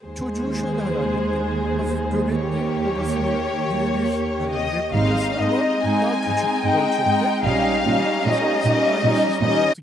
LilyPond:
<<
  \new Staff \with { instrumentName = "Violin section" } { \time 3/4 \key aes \major \tempo 4 = 75 c''2. | des''2~ des''8 ees''8 | f''8 ees''8 aes''4 g''4 | f''4 ees''4. ees''8 | }
  \new Staff \with { instrumentName = "Violin section" } { \time 3/4 \key aes \major aes'2. | g'2~ g'8. r16 | <ees' ees''>8 <ees' ees''>8 <ees' ees''>8 <ees' ees''>8 <ees' ees''>8 <ees' ees''>8 | <ees' ees''>8 <ees' ees''>8 <ees' ees''>8 <ees' ees''>8 <ees' ees''>8 <ees' ees''>8 | }
  \new Staff \with { instrumentName = "Viola section" } { \time 3/4 \key aes \major aes2. | bes2~ bes8. r16 | <aes c'>8 <aes c'>8 <aes c'>8 <aes c'>8 <aes c'>8 <aes c'>8 | <g des'>8 <g des'>8 <g des'>8 <g des'>8 <g des'>8 <g des'>8 | }
  \new Staff \with { instrumentName = "Cello section" } { \clef bass \time 3/4 \key aes \major ees,2.~ | ees,2~ ees,8. r16 | aes,8 aes,8 aes,8 aes,8 aes,8 aes,8 | bes,8 bes,8 bes,8 bes,8 bes,8 bes,8 | }
  \new Staff \with { instrumentName = "Double bass section" } { \clef bass \time 3/4 \key aes \major r2. | r2. | aes,,8 r2 r8 | bes,,8 r2 r8 | }
>>